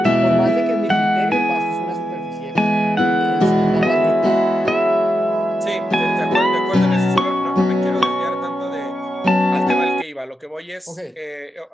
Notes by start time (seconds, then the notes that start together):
0.04 E2 B2 E3 G#3 B3 E4 E5
0.46 E3 G#3 B3 E4
0.89 E3 G#3 B3 E4 F#5
1.31 E3 G#3 B3 E4 G#5
2.55 E3 G#3 B3 E4 G#5
2.97 E3 G#3 B3 E4 F#5
3.40 E2 B2 E3 F#3 G#3 B3 E4 F#4
3.83 E3 G#3 B3 F#4 E5
4.23 E3 G#3 B3 F#4
4.65 E3 G#3 B3 F#4 E5
5.90 E3 G#3 B3 F#4 G#5
6.31 E3 G#3 B3 F#4
6.35 B5
6.73 B2 F#3 B3 C#4 F#4
6.96 A5
7.16 B3 C#4 F#4 C#6
7.56 F#3 B3 C#4 F#4
7.98 B3 C#4 F#4
8.03 C#6
9.24 F#3 B3 C#4 F#4 A5
9.66 B3 C#4 F#4 G#5